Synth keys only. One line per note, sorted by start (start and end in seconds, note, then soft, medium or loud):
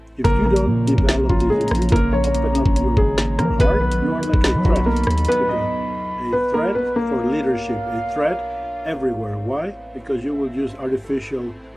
0.24 1.29 C#3 medium
0.45 1.50 F3 medium
0.67 1.49 A#3 medium
0.87 1.28 C#4 medium
1.08 2.13 C#5 medium
1.29 2.34 C#4 medium
1.50 2.33 A#3 medium
1.72 2.12 F3 medium
1.92 2.97 C#3 loud
2.13 3.18 F3 medium
2.34 3.17 A#3 medium
2.55 2.96 C#4 loud
2.76 3.60 C#5 medium
2.97 3.60 C#4 medium
3.18 3.60 A#3 medium
3.39 3.60 F3 medium
3.60 4.65 D#3 medium
3.81 4.86 F#3 medium
4.02 4.85 B3 medium
4.23 4.64 D#4 medium
4.44 5.49 D#5 medium
4.65 5.70 D#4 medium
4.86 5.91 B3 medium
5.07 6.12 F#3 medium